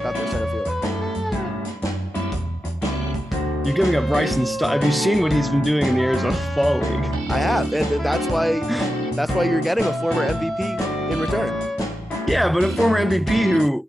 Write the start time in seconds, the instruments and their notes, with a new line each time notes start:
Already playing: fingered electric bass A1, harmonica C#5
0.14 clean electric guitar A2 G3 C#4 E4, tonewheel organ G3 A3 B3 C#4 F#4, snare, closed hi-hat
0.32 fingered electric bass E2, muted clean electric guitar stroke, kick, closed hi-hat
0.65 fingered electric bass E2, harmonica B4, muted clean electric guitar stroke, closed hi-hat
0.82 fingered electric bass F#2, clean electric guitar A2 G3 C#4 E4, harmonica A4, snare, closed hi-hat
1.01 harmonica A4
1.15 fingered electric bass F#2, muted clean electric guitar stroke, closed hi-hat
1.32 fingered electric bass G2, clean electric guitar A2 G3 C#4 E4, kick, closed hi-hat
1.65 muted clean electric guitar stroke, snare, closed hi-hat
1.82 fingered electric bass F#2, muted clean electric guitar stroke, snare, closed hi-hat
2.14 fingered electric bass F#2, clean electric guitar A2 G3 C#4 E4, tonewheel organ G3 A3 B3 C#4 E4, closed hi-hat
2.32 fingered electric bass E2, muted clean electric guitar stroke, kick, closed hi-hat
2.64 fingered electric bass E2, muted clean electric guitar stroke, closed hi-hat
2.81 fingered electric bass C#2, clean electric guitar A2 G3 C#4 E4, tonewheel organ G3 A3 B3 C#4 F#4, snare, closed hi-hat
3.14 muted clean electric guitar stroke, kick, closed hi-hat
3.31 fingered electric bass D2, clean electric guitar D3 A3 C4 F#4, kick, closed hi-hat
3.64 harmonica C5, muted clean electric guitar stroke, snare, closed hi-hat
3.81 fingered electric bass D2, muted clean electric guitar stroke, snare, closed hi-hat
4.14 clean electric guitar D3 A3 C4 F#4, tonewheel organ F#3 A3 C4 D4 E4, closed hi-hat
4.31 fingered electric bass A2, muted clean electric guitar stroke, kick, snare, closed hi-hat
4.63 fingered electric bass A2, muted clean electric guitar stroke, closed hi-hat
4.68 harmonica B4
4.81 fingered electric bass B2, clean electric guitar D3 A3 C4 F#4, tonewheel organ F#3 A3 C4 D4 F#4, harmonica A4, snare, closed hi-hat
5.01 harmonica A4
5.14 fingered electric bass G1, muted clean electric guitar stroke, closed hi-hat
5.30 fingered electric bass A1, clean electric guitar A2 G3 C#4 E4, kick, closed hi-hat
5.64 muted clean electric guitar stroke, closed hi-hat
5.81 fingered electric bass F#2, harmonica C4 E4 G4, muted clean electric guitar stroke, snare, closed hi-hat
6.00 harmonica E4
6.13 fingered electric bass F#2, clean electric guitar A2 G3 C#4 E4, harmonica C4, closed hi-hat
6.30 fingered electric bass E2, harmonica C#4, muted clean electric guitar stroke, kick, snare, closed hi-hat
6.62 fingered electric bass E2, muted clean electric guitar stroke, closed hi-hat
6.80 fingered electric bass C#2, clean electric guitar A2 G3 C#4 E4, snare
6.97 mid tom
7.12 tonewheel organ F#3 A3 C4 D4 E4, muted clean electric guitar stroke, floor tom
7.30 fingered electric bass D2, clean electric guitar D3 A3 C4 F#4, kick, closed hi-hat
7.62 muted clean electric guitar stroke, closed hi-hat
7.79 fingered electric bass D2, harmonica A4, muted clean electric guitar stroke, snare, closed hi-hat
7.99 harmonica E4
8.11 clean electric guitar D3 A3 C4 F#4, tonewheel organ F#3 A3 C4 D4 E4, harmonica C4, closed hi-hat
8.29 fingered electric bass A2, harmonica D4, muted clean electric guitar stroke, kick, closed hi-hat
8.61 fingered electric bass A2, muted clean electric guitar stroke, closed hi-hat
8.78 fingered electric bass B2, clean electric guitar D3 A3 C4 F#4, tonewheel organ F#3 A3 C4 D4 E4, snare, closed hi-hat
9.11 fingered electric bass B2, muted clean electric guitar stroke, closed hi-hat
9.28 fingered electric bass C3, clean electric guitar D3 A3 C4 F#4, kick, closed hi-hat
9.61 muted clean electric guitar stroke, snare, closed hi-hat
9.78 fingered electric bass B2, harmonica E5, muted clean electric guitar stroke, snare, closed hi-hat
10.10 fingered electric bass B2, clean electric guitar D3 A3 C4 F#4, tonewheel organ F#3 A3 C4 D4 E4, harmonica A5, snare, closed hi-hat
10.28 fingered electric bass A2, harmonica E5, muted clean electric guitar stroke, kick, closed hi-hat
10.60 fingered electric bass A2, muted clean electric guitar stroke, closed hi-hat
10.78 fingered electric bass G1, clean electric guitar D3 A3 C4 F#4, harmonica D5, snare, closed hi-hat
11.11 tonewheel organ G3 A3 B3 C#4 F#4, muted clean electric guitar stroke, kick, closed hi-hat
11.28 fingered electric bass A1, clean electric guitar A2 G3 C#4 E4, harmonica C#5, kick, closed hi-hat
11.61 muted clean electric guitar stroke, closed hi-hat
11.78 fingered electric bass A1, muted clean electric guitar stroke, snare, closed hi-hat
12.11 clean electric guitar A2 G3 C#4 E4, snare, closed hi-hat
12.27 fingered electric bass E2, muted clean electric guitar stroke, kick, snare, closed hi-hat
12.60 fingered electric bass E2, tonewheel organ G3 A3 B3 C#4 E4, muted clean electric guitar stroke, closed hi-hat
12.77 fingered electric bass F#2, clean electric guitar A2 G3 C#4 E4, snare, closed hi-hat
13.10 fingered electric bass F#2, muted clean electric guitar stroke, closed hi-hat
13.26 fingered electric bass G2, clean electric guitar A2 G3 C#4 E4, tonewheel organ G3 A3 B3 C#4 E4, kick, closed hi-hat
13.59 muted clean electric guitar stroke, closed hi-hat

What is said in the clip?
got their center fielder. You're giving up Bryson Stott. Have you seen what he's been doing in the Arizona Fall League? I have. And that's why that's why you're getting a former MVP in return. Yeah, but a former MVP who